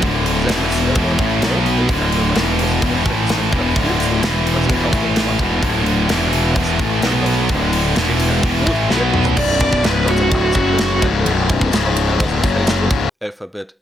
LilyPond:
<<
  \new Staff \with { instrumentName = "Lead electric guitar" } { \time 4/4 \key b \minor \tempo 4 = 128 r1 | r1 | r1 | r1 |
r1 | d''8 d''8 b'8 fis'4 fis'4 r8 | r1 | }
  \new Staff \with { instrumentName = "Distorted electric guitar" } { \clef bass \time 4/4 \key b \minor <d, a, d>4 <e, b, e>4 <e, b, e>8 <a, e a>8 <b, fis b>4 | <d, a, d>4 <e, b, e>4 <e, b, e>8 <a, e a>4 <e, b, e>8 | <d, a, d>4 <e, b, e>4 <e, b, e>8 <a, e a>4 <e, b, e>8 | <d, a, d>4 <e, b, e>4 <e, b, e>8 <a, e a>8 <b, fis b>4 |
<d, a, d>4 <e, b, e>4 <e, b, e>8 <a, e a>8 <b, fis b>4 | <b,, fis, b,>4 <cis, gis, cis>4 <d, a, d>8 <fis, cis fis>4 <cis, gis, cis>8 | <b,, fis, b,>4 <cis, gis, cis>4 <d, a, d>8 <fis, cis fis>4 <cis, gis, cis>8 | }
  \new Staff \with { instrumentName = "Distorted electric guitar" } { \clef bass \time 4/4 \key b \minor <d, a, d>4 <e, b, e>4 <e, b, e>8 <a, e a>8 <b, fis b>4 | <d, a, d>4 <e, b, e>4 <e, b, e>8 <a, e a>4 <e, b, e>8 | <d, a, d>4 <e, b, e>4 <e, b, e>8 <a, e a>4 <e, b, e>8 | <d, a, d>4 <e, b, e>4 <e, b, e>8 <a, e a>8 <b, fis b>4 |
<d, a, d>4 <e, b, e>4 <e, b, e>8 <a, e a>8 <b, fis b>4 | r1 | r1 | }
  \new Staff \with { instrumentName = "Picked electric bass" } { \clef bass \time 4/4 \key b \minor d,,4 e,,4 e,,8 a,,8 b,,4 | d,,4 e,,4 e,,8 a,,4 e,,8 | d,,4 e,,4 e,,8 a,,4 e,,8 | d,,4 e,,4 e,,8 a,,8 b,,4 |
d,,4 e,,4 e,,8 a,,8 b,,4 | b,,,4 cis,,4 d,,8 fis,,4 cis,,8 | b,,,4 cis,,4 d,,8 fis,,4 cis,,8 | }
  \new DrumStaff \with { instrumentName = "Drums" } \drummode { \time 4/4 <hho bd>8 hho8 <hho sn>8 hho8 <hho bd>8 <hho bd>8 <hho sn>8 hho8 | <hho bd>8 hho8 <hho sn>8 hho8 <hho bd>8 <hho bd>8 <hho sn>8 <hho bd>8 | <hho bd>8 hho8 <hho sn>8 hho8 <hho bd>8 <hho bd>8 <hho sn>8 <hho bd>8 | <hho bd>8 hho8 <hho sn>8 hho8 <hho bd>8 <hho bd>8 <hho sn>8 hho8 |
<hho bd>8 hho8 <hho sn>8 hho8 <hho bd>8 <hho bd>8 sn8 toml16 tomfh16 | <cymc bd>8 <bd cymr>16 bd16 <cymr sn>8 cymr8 <bd cymr>8 <bd cymr>8 <cymr sn>8 <bd cymr>8 | cymr8 <bd cymr>16 bd16 <cymr sn>8 cymr8 <bd cymr>8 <bd cymr>8 <cymr sn>8 <bd cymr>8 | }
>>